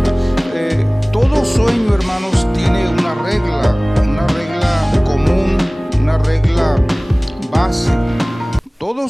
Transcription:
Already playing: F1 F3 C4 G4 G#4 D#5
0.03 F3 C4 G4 G#4 D#5, closed hi-hat
0.38 snare, clap, closed hi-hat
0.70 G#1, closed hi-hat
1.02 closed hi-hat
1.22 kick, snare
1.34 F3 C4 G4 G#4 D5, closed hi-hat
1.55 G#1, kick
1.68 snare, clap, closed hi-hat
1.88 kick
2.00 open hi-hat
2.32 A#1 A#2 F3 D#4 A#4 F5, kick, closed hi-hat
2.63 A#2 F3 D#4 A#4 F5, kick, closed hi-hat
2.86 snare
2.98 C6, snare, clap, closed hi-hat
3.18 A#5
3.31 A#1, closed hi-hat
3.51 F5
3.62 G#1 G#2 G#3 D#4 C5 D#5, kick, closed hi-hat
3.94 G#2 G#3 D#4 C5 D#5, kick, closed hi-hat
4.17 C2
4.29 snare, clap, closed hi-hat
4.49 F5
4.61 G1 G5, open hi-hat
4.83 G#5
4.92 F1 F3 C4 G4 G#4 D#5, kick, closed hi-hat
5.26 F3 C4 G4 G#4 D#5, kick, closed hi-hat
5.47 snare
5.60 snare, clap, closed hi-hat
5.92 G#1, closed hi-hat
6.24 closed hi-hat
6.44 kick, snare
6.55 F3 C4 G4 G#4 D5, closed hi-hat
6.77 G#1, kick
6.89 snare, clap, closed hi-hat
7.10 kick
7.22 closed hi-hat
7.42 closed hi-hat
7.54 A#1 A#2 F3 D#4 A#4 F5, kick, closed hi-hat
7.85 A#2 F3 D#4 A#4 F5, kick, closed hi-hat
8.07 snare
8.20 C6, snare, clap, closed hi-hat
8.40 A#5
8.53 A#1, closed hi-hat

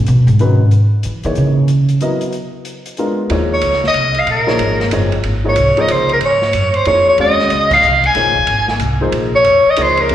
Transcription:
0.06 B2, closed hi-hat
0.27 G#2, closed hi-hat
0.39 D#3 G#3 C#4 F#4 B4, closed hi-hat
0.71 closed hi-hat
1.03 E3, closed hi-hat
1.23 D#3 E3 A#3 D#4 G#4 C#5, closed hi-hat
1.35 C#3, closed hi-hat
1.68 closed hi-hat
1.88 closed hi-hat
2.00 F#3 B3 E4 A#4 D#5, closed hi-hat
2.21 closed hi-hat
2.32 closed hi-hat
2.65 closed hi-hat
2.86 closed hi-hat
2.97 G#3 B3 D4 F4 A#4, closed hi-hat
3.30 D#2 F3 A#3 D#4 G#4 C#5, ride
3.54 C#5
3.61 C#2, hi-hat pedal, ride
3.73 snare
3.84 D#5, snare
3.94 C2, hi-hat pedal, ride
4.15 ride
4.19 F5
4.27 A#1, ride
4.31 A#4
4.47 F3 A#3 D#4 G#4 C#5, snare
4.59 G#1, ride
4.80 snare
4.91 F#1 F3 A#3 D#4 G#4 C#5, hi-hat pedal, ride
5.12 ride
5.24 G#1, ride
5.44 F3 A#3 D#4 G#4 C#5
5.49 C#5
5.56 C2, hi-hat pedal, ride
5.77 F3 A#3 D#4 G#4 C5, muted upright bass stroke, ride
5.81 D#5
5.88 C#2 C5, hi-hat pedal, ride
6.09 ride
6.13 A#4
6.21 G#2, ride
6.25 C#5
6.42 snare
6.53 F#2, hi-hat pedal, ride
6.74 C5, ride
6.85 F2 F3 A#3 D#4 G#4 C#5, ride
7.09 C#5
7.18 D#2 G#3 C#4 F#4 C5 D#5 F5, ride
7.39 snare
7.50 C#2, hi-hat pedal, ride
7.71 F5, kick, crash
7.83 C2, hi-hat pedal
8.03 G#5, kick, ride
8.15 A#1 F3 A#3 D#4 G#4 C#5, snare, ride
8.26 G#1
8.36 D#1, kick
8.47 G#1, ride
8.68 snare
8.79 C2, hi-hat pedal, ride
9.01 F3 A#3 D#4 G#4 C5
9.12 A#1, ride
9.35 C#5
9.44 F2, hi-hat pedal, ride
9.66 muted upright bass stroke
9.70 D#5
9.76 C#2 F3 A#3 D#4 G#4 C#5, hi-hat pedal, ride
9.81 C5
9.97 A#4, ride
10.09 D#2 F#3 B3 E4 A4 D5, ride

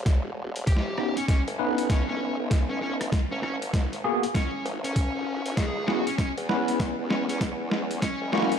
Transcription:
Already playing: E1
0.06 kick, snare, closed hi-hat
0.56 closed hi-hat
0.67 D#1 G4, kick, closed hi-hat
0.76 snare
0.98 B3 C#4 D#4 G4, cross-stick
1.17 C#4, closed hi-hat
1.28 C#4, kick, snare, closed hi-hat
1.48 G1, closed hi-hat
1.59 B3 C#4 D#4 B4
1.78 closed hi-hat
1.90 C#4, kick, snare, closed hi-hat
2.09 G1 C#4
2.39 G1
2.51 kick, snare, closed hi-hat
2.70 C#4
2.82 C#4
3.01 cross-stick, closed hi-hat
3.12 kick, snare, closed hi-hat
3.31 G#1 C#4
3.43 C#4, cross-stick
3.62 closed hi-hat
3.73 G#1, kick, snare, closed hi-hat
3.93 closed hi-hat
4.04 A#3 B3 F#4 G#4
4.23 closed hi-hat
4.35 C#4, kick, snare, closed hi-hat
4.65 G#1, closed hi-hat
4.84 C#4, closed hi-hat
4.96 kick, closed hi-hat
5.15 G#1
5.45 G#1, closed hi-hat
5.57 C#2 G#4, kick, snare, closed hi-hat
5.87 B3 C#4 E4 F#4 G#4, snare
6.07 C#4, closed hi-hat
6.18 C#4, kick, snare, closed hi-hat
6.37 E2, closed hi-hat
6.49 B3 C#4 E4 B4, snare
6.68 closed hi-hat
6.79 kick, snare, closed hi-hat
6.99 E2
7.10 C#4, snare
7.29 E2 C#4, closed hi-hat
7.41 kick, snare, closed hi-hat
7.71 snare
7.91 closed hi-hat
8.02 C#4, kick, snare, closed hi-hat
8.22 F#1
8.32 A#3 C#4 E4 F#4, snare
8.38 snare
8.42 snare
8.47 snare
8.52 snare, closed hi-hat
8.55 snare

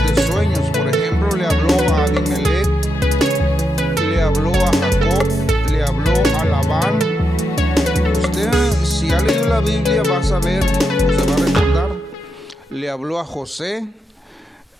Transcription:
Already playing: A2 C#3 E3 C#4 A4
0.00 A1 A3 B4
0.08 closed hi-hat
0.17 A2 C#5, snare, closed hi-hat
0.22 closed hi-hat
0.27 closed hi-hat
0.31 closed hi-hat
0.36 E2 C#3
0.55 C#3, closed hi-hat
0.74 A3 B4, closed hi-hat
0.93 E3 D4 F#4 A4, closed hi-hat
1.12 D2 F#3
1.31 A3, closed hi-hat
1.50 D2 D4 C#5, closed hi-hat
1.69 E3, snare, closed hi-hat
1.79 B4, closed hi-hat
1.88 D2 F#3, closed hi-hat
1.97 A4
2.07 F#3, closed hi-hat
2.17 cross-stick
2.25 D4, closed hi-hat, open hi-hat
2.35 closed hi-hat
2.45 C#2 C#3 E3 C#4 G#4, closed hi-hat
2.64 C#2 E3, closed hi-hat
2.83 G#3, closed hi-hat
3.02 C#2 C#4 B4, closed hi-hat
3.11 closed hi-hat
3.21 C#3 C#5, snare, closed hi-hat
3.26 closed hi-hat
3.30 closed hi-hat
3.35 closed hi-hat
3.40 C#2 E3
3.59 E3, closed hi-hat
3.78 C#4 B4, closed hi-hat
3.96 F#2 F#3 C#4 A4, closed hi-hat
4.16 F#1 C#3
4.35 F#3, closed hi-hat
4.54 F#1 A3 C#5, closed hi-hat
4.60 closed hi-hat
4.67 closed hi-hat
4.73 F#2, snare, closed hi-hat
4.82 B4
4.92 F#1 C#3, closed hi-hat
5.01 A4
5.11 C#3, closed hi-hat
5.16 closed hi-hat
5.20 cross-stick, closed hi-hat
5.25 closed hi-hat
5.30 A3, open hi-hat
5.49 A1 A2 E3 A4, closed hi-hat
5.68 A1 C#3, closed hi-hat
5.87 E3, closed hi-hat
6.06 A1 A3 B4, closed hi-hat
6.15 closed hi-hat
6.25 A2 C#5, snare, closed hi-hat
6.29 closed hi-hat
6.34 closed hi-hat
6.39 closed hi-hat
6.44 E2 C#3
6.63 C#3, closed hi-hat
6.82 A3 B4, closed hi-hat
7.00 E3 D4 F#4 A4, closed hi-hat
7.20 D2 F#3
7.38 A3, closed hi-hat
7.57 D2 D4 C#5, closed hi-hat
7.77 E3, snare, closed hi-hat
7.86 B4, closed hi-hat
7.96 D2 F#3, closed hi-hat
8.05 A4
8.15 F#3, closed hi-hat
8.24 cross-stick
8.33 D4, closed hi-hat, open hi-hat
8.43 closed hi-hat
8.53 C#2 C#3 E3 C#4 G#4, closed hi-hat, crash
8.72 C#2 E3, closed hi-hat
8.90 G#3, closed hi-hat
9.09 C#2 C#4 B4, closed hi-hat
9.19 closed hi-hat
9.28 C#3 C#5, snare, closed hi-hat
9.33 closed hi-hat
9.38 closed hi-hat
9.43 closed hi-hat
9.48 C#2 E3
9.66 E3, closed hi-hat
9.85 C#4 B4, closed hi-hat
10.04 C#3 F#3 A4, closed hi-hat
10.23 F#1 F#3
10.42 A3, closed hi-hat
10.61 F#1 C#4 C#5, closed hi-hat
10.68 closed hi-hat
10.74 closed hi-hat
10.80 C#3, snare, closed hi-hat
10.90 B4
10.99 F#1 F#3, closed hi-hat
11.09 A4
11.18 F#3, snare, closed hi-hat
11.23 closed hi-hat
11.28 snare, closed hi-hat
11.33 closed hi-hat
11.37 C#4, snare, open hi-hat
11.47 snare
11.56 C#2 C#3 E3 G#3 C#4 G#4, kick, clap, floor tom

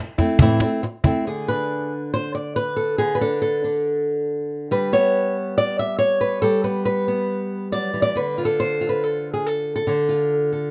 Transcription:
0.18 A3 C4 E4, cajon bass, cajon slap
0.39 A2 E3 A3 C4 E4, cajon bass
0.60 A3 C4 E4, cajon slap
0.83 muted nylon-string guitar stroke
1.04 A3 C4 E4, cajon bass
1.27 D3 G#4
1.48 D4 B4
2.14 C5
2.35 D5
2.56 B4
2.76 A4
2.98 D3 G#4
3.15 B4
3.21 D4 A4
3.42 A4
3.64 D4
4.71 G3 B4
4.93 B3 C#5
5.58 D5
5.79 E5
5.99 C#5
6.21 B4
6.42 G3 A4
6.64 B3 B4
6.85 B4
7.08 B3
7.72 F#3 D5
7.94 E3
8.02 D5
8.15 D3 B4
8.38 F4
8.45 A4
8.60 C5
8.81 F4
8.89 B4
9.04 A4
9.34 G#4
9.46 A4
9.76 A4
9.87 D3 C5
10.09 F4
10.52 A4

